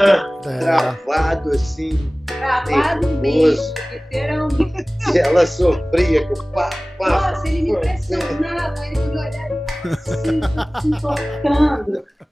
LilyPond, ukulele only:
\new Staff \with { instrumentName = "Ukulele" } { \time 4/4 \key a \mixolydian \tempo 4 = 81 <d' fis' a' b'>8. <d' fis' b'>8. <d' fis' a' b'>4. <d' fis' a' b'>8 <d' fis' a' b'>8 | <cis' e' a' cis''>8. <cis' e' cis''>8. <cis' e' a' cis''>4. <cis' e' a' cis''>8 <cis' e' a' cis''>8 | <d' g' b' d''>8. <d' g' d''>8. <d' g' b' d''>4. <d' g' b' d''>8 <d' g' b' d''>8 | <cis' e' a' cis''>8. <cis' e' cis''>8. <cis' e' a' cis''>4. <cis' e' a' cis''>8 <d' fis' a' b'>8 | }